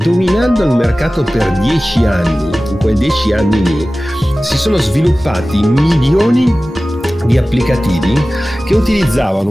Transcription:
Already playing: C#3 A#3 C#4 G#4 C5
0.00 A#2 G#4 A#5, cross-stick, clap
0.13 shaker
0.27 A#1 C5, cross-stick, clap, closed hi-hat, shaker
0.42 D#5, shaker
0.55 E1 G#4 A#5, closed hi-hat, shaker
0.70 shaker
0.84 F1 D#3 F3 G#3 F4 C5 F5, kick, closed hi-hat, shaker
0.98 D#6, shaker
1.13 G#4, closed hi-hat, shaker
1.26 F1 C6, cross-stick, shaker
1.40 C5 G5, cross-stick, clap, closed hi-hat, shaker
1.55 shaker
1.68 G#4 A#5, cross-stick, closed hi-hat, shaker
1.83 shaker
1.96 F2 D#4 F5 C6, kick, closed hi-hat, shaker
2.11 D#5, shaker
2.25 A#1 G#4 D#6, cross-stick, clap, closed hi-hat, shaker
2.39 shaker
2.52 C2 C#5, cross-stick, clap, closed hi-hat, shaker
2.68 shaker
2.81 C#2 C#3 C#4, kick, closed hi-hat, shaker
2.96 shaker
3.09 C#2 C#3 G#4 C5 C6, closed hi-hat, shaker
3.24 shaker
3.38 F4 A#4, closed hi-hat, shaker
3.51 C#2 A#5, cross-stick, shaker
3.66 G#4 C6, cross-stick, clap, closed hi-hat, shaker
3.79 shaker
3.94 F4, closed hi-hat, shaker
4.08 C#6, shaker
4.22 C#3 C5, kick, closed hi-hat, shaker
4.36 D#5, shaker
4.50 C#2 D#4 C#5 D#6, cross-stick, clap, closed hi-hat, shaker
4.64 F4, shaker
4.78 G#4, cross-stick, clap, closed hi-hat, shaker
4.93 shaker
5.06 D#2 D#3 G#3 C#4 A#5, kick, closed hi-hat, shaker
5.21 shaker
5.35 D#3 G#4, closed hi-hat, shaker
5.48 D#6, shaker
5.63 F4 G#4, closed hi-hat, shaker
5.76 C2 A#4 C#6, cross-stick, shaker
5.90 A#1 G#4, cross-stick, clap, closed hi-hat, shaker
6.05 shaker
6.18 A#2 F4 C5 C6, cross-stick, closed hi-hat, shaker
6.33 shaker
6.47 D#3 C#4 A#4 C#6, kick, closed hi-hat, shaker
6.62 shaker
6.75 D#2 F4 D#6, cross-stick, clap, closed hi-hat, shaker
6.89 shaker
7.03 F2 G#4, cross-stick, clap, closed hi-hat, shaker
7.18 shaker
7.31 A#1 A#3 C4 C#4 G#4, kick, closed hi-hat, shaker
7.46 shaker
7.60 A#1 A#3 A#4 C5 C6, closed hi-hat, shaker
7.74 shaker
7.88 G#4, closed hi-hat, shaker
8.02 C2 A#5, cross-stick, shaker
8.16 C5 C#6, cross-stick, clap, closed hi-hat, shaker
8.30 shaker
8.45 G#4, closed hi-hat, shaker
8.59 D#6, shaker
8.72 F1 F3 G#3 D#4 G4 C5, kick, closed hi-hat, shaker
8.88 shaker
9.01 G1 D#4 F6, cross-stick, clap, closed hi-hat, shaker
9.15 shaker

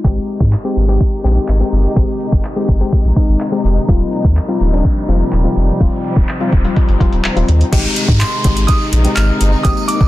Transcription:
0.04 G#1 C3 D#3 G#3 C4 D#4 G4, kick
0.40 G#2, kick
0.53 clap
0.64 G#3 C4 G4
0.77 G#1
0.88 G#3 C4 G4
1.01 kick
1.24 A#1 G#3 C4 G4
1.48 G#1, clap
1.60 G#3 C4 G4
1.73 G1
1.96 G#1 G#3 C4 G4, kick, closed hi-hat
2.09 closed hi-hat
2.20 closed hi-hat
2.32 G1, kick, closed hi-hat
2.45 clap, closed hi-hat
2.56 G#3 C4 G4, closed hi-hat
2.68 G1, kick, closed hi-hat
2.80 G#3 C4 G4, closed hi-hat
2.92 kick, closed hi-hat
3.04 A#1, closed hi-hat
3.16 G#3 C4 D#4, kick, closed hi-hat
3.29 G#1, closed hi-hat
3.40 clap, closed hi-hat
3.52 G#3 C4 G4, closed hi-hat
3.65 F1, closed hi-hat
3.77 closed hi-hat
3.88 D#1 F3 G3 A#3 C4 F4, kick, closed hi-hat, noise sweep
4.01 closed hi-hat
4.13 closed hi-hat
4.25 D#2, kick, closed hi-hat
4.37 clap, closed hi-hat
4.48 G3 C4 F4, closed hi-hat
4.61 D#1, closed hi-hat
4.72 G3 C4 D4, closed hi-hat
4.85 kick, closed hi-hat
4.97 closed hi-hat
5.08 F1 G3 C4 F4, closed hi-hat
5.21 closed hi-hat
5.32 D#1, clap, closed hi-hat
5.44 G3 C4 F4, closed hi-hat
5.56 F1, closed hi-hat
5.69 closed hi-hat
5.80 D#1 G3 C4 F4, kick, closed hi-hat
5.93 closed hi-hat
6.04 closed hi-hat
6.16 D#1, kick, closed hi-hat
6.29 clap, closed hi-hat
6.40 G3 C4 F4, closed hi-hat
6.52 D#1, kick, closed hi-hat
6.64 G3 C4 F4, closed hi-hat
6.76 kick, closed hi-hat
6.89 G1, closed hi-hat
7.00 F1 G3 C4 F4, kick, closed hi-hat
7.13 D#1, closed hi-hat
7.24 D#1, clap, closed hi-hat
7.36 D#1 G3 C4 F4, closed hi-hat
7.49 D#2, closed hi-hat
7.61 closed hi-hat
7.72 G#1 C3 D#3 G#3 C4 D#4 G4, kick, closed hi-hat, crash, tambourine, downlifter
7.85 tambourine
7.96 closed hi-hat, tambourine
8.08 G#2, kick, tambourine
8.19 C6, clap, closed hi-hat, tambourine
8.44 G#1 G#3 C4 D#4 G4, kick, closed hi-hat, tambourine
8.57 closed hi-hat
8.67 D#6, kick, closed hi-hat, tambourine
8.81 tambourine
8.93 A#1, closed hi-hat
9.04 G#3 C4 D#4 G4, closed hi-hat, tambourine
9.15 G#1 F6, clap, closed hi-hat, tambourine
9.41 G1, closed hi-hat, tambourine
9.52 tambourine
9.63 G#1 G#3 A#3 C4 D#4 G4 D#6, kick, closed hi-hat, tambourine
9.77 tambourine
9.88 D6, closed hi-hat, tambourine
10.01 G1, kick, tambourine

